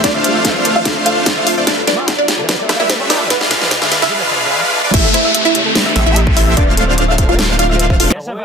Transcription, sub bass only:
0.04 D1
1.57 D2
1.67 G1
2.69 G1
2.80 G1
3.31 E1
4.94 A1
5.96 A1
6.06 A1
6.57 D1

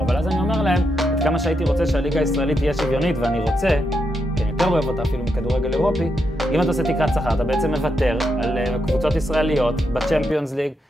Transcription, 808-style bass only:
0.08 C#2
0.76 C#2
1.44 C#2
1.66 C#2
1.89 F1
2.57 F1
3.24 G1
3.47 F1
3.69 F1
4.37 F1
5.05 F1
5.27 F1
5.50 F1
5.95 F2
6.06 F1
6.18 F1
7.08 F1
7.30 F1
7.98 F1
8.66 F1
8.88 F1
9.11 D#1
9.79 D#1

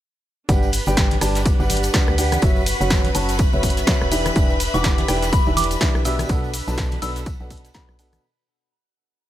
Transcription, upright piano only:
0.49 G3 D4 G4 B4 F#5
0.87 G3 D4 G4 B4 G5
1.21 G3 D4 G4 B4 A5
1.60 G3 D4 G4 B4 F#5
1.94 G3 D4 G4 B4 F#5
2.18 D4 G4 B4 F#5
2.42 F#3 C#4 F#4 B4 E5
2.81 F#3 C#4 F#4 B4 F#5
3.15 F#3 C#4 F#4 B4 A5
3.53 F#3 C#4 F#4 B4 E5
3.87 C#4 F#4 B4 E5
4.12 E3 D4 G4 B4 E5
4.36 E3 D4 G4 B4 E5
4.74 E3 D4 G4 B4 F#5
5.08 E3 D4 G4 B4 G5
5.47 E3 D4 G4 B4 E5
5.81 E3 D4 G4 B4 E5
6.05 B2 D4 G4 B4 E5
6.29 B2 D4 A4 B4 F#5
6.68 B2 D4 A4 B4 A5
7.02 B2 D4 A4 B4 B5
7.40 B2 D4 A4 B4 F#5
7.75 B2 D4 A4 B4 F#5
7.99 B2 D4 A4 B4 F#5

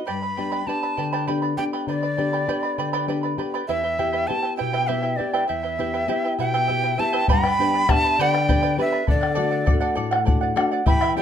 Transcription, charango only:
0.07 G4 B4 D5 G5 B5
0.23 B4 D5 B5
0.37 B4 D5 G5 B5
0.52 G4 B4 D5 G5 B5
0.68 B4 D5 G5 B5
0.83 B4 D5 B5
0.97 B4 D5 G5 B5
1.13 G4 B4 D5 G5 B5
1.27 G4 B4 D5 G5 B5
1.42 B4 D5 B5
1.57 B4 D5 G5 B5
1.73 G4 B4 D5 G5 B5
1.88 B4 D5 G5 B5
2.03 B4 D5 B5
2.18 B4 D5 G5 B5
2.33 G4 B4 D5 G5 B5
2.48 G4 B4 D5 G5 B5
2.63 B4 D5 B5
2.78 B4 D5 G5 B5
2.93 G4 B4 D5 G5 B5
3.08 B4 D5 G5 B5
3.23 B4 D5 B5
3.38 B4 D5 G5 B5
3.54 G4 B4 D5 G5 B5
3.69 E4 G4 B4 E5 G5
3.84 E4 B4 G5
3.98 E4 B4 E5 G5
4.13 E4 G4 B4 E5 G5
4.28 E4 B4 E5 G5
4.43 E4 B4 G5
4.57 E4 B4 E5 G5
4.73 E4 G4 B4 E5 G5
4.88 E4 G4 B4 E5 G5
5.03 E4 B4 G5
5.18 E4 B4 E5 G5
5.33 E4 G4 B4 E5 G5
5.48 E4 B4 E5 G5
5.63 E4 B4 G5
5.78 E4 B4 E5 G5
5.94 E4 G4 B4 E5 G5
6.08 E4 G4 B4 E5 G5
6.24 E4 B4 G5
6.38 E4 B4 E5 G5
6.54 E4 G4 B4 E5 G5
6.68 E4 B4 E5 G5
6.84 E4 B4 G5
6.98 E4 B4 E5 G5
7.13 E4 G4 B4 E5 G5
7.29 G4 B4 D5 G5 B5
7.44 G4 B4 D5 G5 B5
7.60 B4 D5 G5 B5
7.74 B4 D5 B5
7.89 B4 D5 G5 B5
8.04 B4 D5 B5
8.19 G4 B4 D5 G5 B5
8.34 B4 D5 B5
8.49 G4 B4 D5 G5 B5
8.63 G4 B4 D5 G5 B5
8.78 B4 D5 G5 B5
8.92 B4 D5 B5
9.07 A4 D5 F#5
9.21 D5 F#5
9.35 A4 D5 F#5
9.51 D5 F#5
9.66 A4 D5 F#5
9.81 A4 D5 F#5
9.95 A4 D5 F#5
10.11 D5 F#5
10.25 A4 D5 F#5
10.41 D5 F#5
10.56 A4 D5 F#5
10.71 D5 F#5
10.86 E4 G4 E5 G5 B5
11.02 E4 G4 E5 G5 B5
11.17 E4 E5 G5 B5

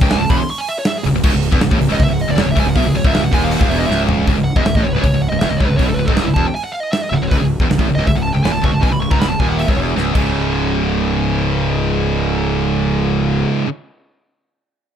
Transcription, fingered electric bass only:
0.01 C#1
0.20 C#1
0.30 E1
1.06 C#1
1.13 C#1
1.24 C#1
1.35 C#1
1.53 E1
1.63 C#1
1.71 A1
1.82 C#1
1.92 C#1
2.00 C#1
2.10 C#1
2.30 C#1
2.37 E1
2.47 C#1
2.56 C#1
2.65 C#1
2.76 B1
2.84 C#1
2.94 C#1
3.04 C#1
3.23 C#1
3.32 D#1
3.61 C#1
3.69 E1
3.89 C#1
4.27 C#1
4.36 C#1
4.56 E1
4.65 C#1
4.75 A1
4.84 C#1
4.93 C#1
5.03 C#1
5.13 C#1
5.31 C#1
5.42 E1
5.51 C#1
5.61 C#1
5.69 C#1
5.79 B1
5.87 C#1
5.97 C#1
6.08 C#1
6.26 C#1
6.36 E1
7.12 C#1
7.22 C#1
7.32 C#1
7.41 C#1
7.60 E1
7.70 C#1
7.79 A1
7.88 C#1
7.97 C#1
8.07 C#1
8.17 C#1
8.34 C#1
8.45 E1
8.55 C#1
8.63 C#1
8.74 C#1
8.83 B1
8.91 C#1
9.01 C#1
9.11 C#1
9.29 C#1
9.40 D#1
9.68 C#1
9.77 E1
9.97 C#1
10.15 C#1

